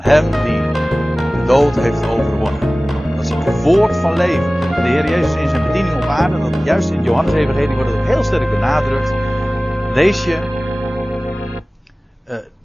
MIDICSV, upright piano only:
0, 0, Header, 1, 2, 480
1, 0, Start_track
1, 0, Key_signature, -4, "major"
1, 0, Tempo, 427960
1, 59, Time_signature, 4, 2, 24, 8
1, 4859, Tempo, 457317
1, 6299, Tempo, 505476
1, 7259, Tempo, 548948
1, 7739, Tempo, 567644
1, 11525, End_track
2, 0, Start_track
2, 0, Title_t, "Upright piano"
2, 0, Program_c, 0, 0
2, 57, Note_on_c, 0, 58, 92
2, 67, Note_on_c, 0, 44, 56
2, 69, Note_on_c, 0, 65, 76
2, 71, Note_on_c, 0, 68, 85
2, 80, Note_on_c, 0, 72, 98
2, 404, Note_off_c, 0, 58, 0
2, 411, Note_off_c, 0, 65, 0
2, 411, Note_off_c, 0, 68, 0
2, 416, Note_off_c, 0, 72, 0
2, 529, Note_on_c, 0, 58, 66
2, 537, Note_on_c, 0, 65, 57
2, 545, Note_on_c, 0, 68, 55
2, 549, Note_on_c, 0, 70, 65
2, 808, Note_off_c, 0, 44, 0
2, 881, Note_off_c, 0, 58, 0
2, 884, Note_off_c, 0, 65, 0
2, 888, Note_off_c, 0, 68, 0
2, 891, Note_off_c, 0, 70, 0
2, 1012, Note_on_c, 0, 58, 58
2, 1017, Note_on_c, 0, 65, 55
2, 1027, Note_on_c, 0, 68, 60
2, 1037, Note_on_c, 0, 72, 68
2, 1362, Note_off_c, 0, 58, 0
2, 1364, Note_off_c, 0, 65, 0
2, 1369, Note_off_c, 0, 68, 0
2, 1374, Note_off_c, 0, 72, 0
2, 1491, Note_on_c, 0, 58, 63
2, 1494, Note_on_c, 0, 65, 55
2, 1501, Note_on_c, 0, 68, 57
2, 1510, Note_on_c, 0, 70, 71
2, 1841, Note_off_c, 0, 58, 0
2, 1842, Note_off_c, 0, 65, 0
2, 1846, Note_off_c, 0, 68, 0
2, 1851, Note_off_c, 0, 70, 0
2, 1970, Note_on_c, 0, 57, 72
2, 1977, Note_on_c, 0, 45, 55
2, 1977, Note_on_c, 0, 63, 70
2, 1986, Note_on_c, 0, 65, 70
2, 1991, Note_on_c, 0, 73, 79
2, 2320, Note_off_c, 0, 57, 0
2, 2324, Note_off_c, 0, 63, 0
2, 2328, Note_off_c, 0, 65, 0
2, 2330, Note_off_c, 0, 73, 0
2, 2437, Note_on_c, 0, 57, 84
2, 2446, Note_on_c, 0, 63, 72
2, 2451, Note_on_c, 0, 65, 67
2, 2456, Note_on_c, 0, 73, 92
2, 2722, Note_off_c, 0, 45, 0
2, 2793, Note_off_c, 0, 57, 0
2, 2797, Note_off_c, 0, 63, 0
2, 2800, Note_off_c, 0, 65, 0
2, 2802, Note_off_c, 0, 73, 0
2, 2930, Note_on_c, 0, 63, 67
2, 2931, Note_on_c, 0, 57, 71
2, 2939, Note_on_c, 0, 75, 83
2, 2944, Note_on_c, 0, 65, 67
2, 3279, Note_off_c, 0, 57, 0
2, 3279, Note_off_c, 0, 63, 0
2, 3283, Note_off_c, 0, 75, 0
2, 3285, Note_off_c, 0, 65, 0
2, 3410, Note_on_c, 0, 75, 58
2, 3706, Note_off_c, 0, 75, 0
2, 3718, Note_on_c, 0, 77, 58
2, 3731, Note_on_c, 0, 69, 52
2, 3877, Note_on_c, 0, 58, 92
2, 3880, Note_on_c, 0, 65, 81
2, 3889, Note_on_c, 0, 46, 67
2, 3893, Note_on_c, 0, 68, 85
2, 3896, Note_on_c, 0, 73, 98
2, 4176, Note_off_c, 0, 77, 0
2, 4183, Note_off_c, 0, 69, 0
2, 4231, Note_off_c, 0, 58, 0
2, 4233, Note_off_c, 0, 65, 0
2, 4239, Note_off_c, 0, 68, 0
2, 4240, Note_off_c, 0, 73, 0
2, 4351, Note_on_c, 0, 58, 61
2, 4360, Note_on_c, 0, 65, 58
2, 4369, Note_on_c, 0, 68, 61
2, 4370, Note_on_c, 0, 75, 75
2, 4639, Note_off_c, 0, 46, 0
2, 4712, Note_off_c, 0, 58, 0
2, 4717, Note_off_c, 0, 65, 0
2, 4721, Note_off_c, 0, 68, 0
2, 4722, Note_off_c, 0, 75, 0
2, 4845, Note_on_c, 0, 58, 61
2, 4855, Note_on_c, 0, 65, 60
2, 4865, Note_on_c, 0, 68, 61
2, 4870, Note_on_c, 0, 72, 75
2, 5187, Note_off_c, 0, 58, 0
2, 5192, Note_off_c, 0, 65, 0
2, 5197, Note_off_c, 0, 68, 0
2, 5199, Note_off_c, 0, 72, 0
2, 5311, Note_on_c, 0, 58, 71
2, 5317, Note_on_c, 0, 65, 63
2, 5324, Note_on_c, 0, 73, 77
2, 5326, Note_on_c, 0, 68, 62
2, 5662, Note_off_c, 0, 58, 0
2, 5664, Note_off_c, 0, 65, 0
2, 5668, Note_off_c, 0, 73, 0
2, 5669, Note_off_c, 0, 68, 0
2, 5773, Note_on_c, 0, 58, 72
2, 5784, Note_on_c, 0, 63, 69
2, 5785, Note_on_c, 0, 51, 51
2, 5792, Note_on_c, 0, 68, 72
2, 5799, Note_on_c, 0, 73, 80
2, 6144, Note_off_c, 0, 58, 0
2, 6150, Note_off_c, 0, 63, 0
2, 6153, Note_off_c, 0, 68, 0
2, 6157, Note_off_c, 0, 73, 0
2, 6272, Note_on_c, 0, 58, 71
2, 6283, Note_on_c, 0, 68, 73
2, 6284, Note_on_c, 0, 63, 68
2, 6295, Note_on_c, 0, 75, 85
2, 6553, Note_off_c, 0, 51, 0
2, 6623, Note_off_c, 0, 58, 0
2, 6627, Note_off_c, 0, 68, 0
2, 6628, Note_off_c, 0, 63, 0
2, 6633, Note_off_c, 0, 75, 0
2, 6743, Note_on_c, 0, 56, 68
2, 6747, Note_on_c, 0, 51, 61
2, 6748, Note_on_c, 0, 63, 70
2, 6752, Note_on_c, 0, 65, 60
2, 6758, Note_on_c, 0, 73, 75
2, 7108, Note_off_c, 0, 56, 0
2, 7110, Note_off_c, 0, 63, 0
2, 7112, Note_off_c, 0, 65, 0
2, 7115, Note_off_c, 0, 73, 0
2, 7233, Note_on_c, 0, 56, 72
2, 7233, Note_on_c, 0, 63, 71
2, 7241, Note_on_c, 0, 65, 63
2, 7247, Note_on_c, 0, 73, 80
2, 7522, Note_off_c, 0, 51, 0
2, 7590, Note_off_c, 0, 56, 0
2, 7591, Note_off_c, 0, 63, 0
2, 7594, Note_off_c, 0, 65, 0
2, 7597, Note_off_c, 0, 73, 0
2, 7708, Note_on_c, 0, 56, 65
2, 7726, Note_on_c, 0, 60, 61
2, 7729, Note_on_c, 0, 32, 62
2, 7740, Note_on_c, 0, 65, 62
2, 7759, Note_on_c, 0, 70, 72
2, 11354, Note_off_c, 0, 56, 0
2, 11371, Note_off_c, 0, 60, 0
2, 11374, Note_off_c, 0, 32, 0
2, 11385, Note_off_c, 0, 65, 0
2, 11404, Note_off_c, 0, 70, 0
2, 11525, End_track
0, 0, End_of_file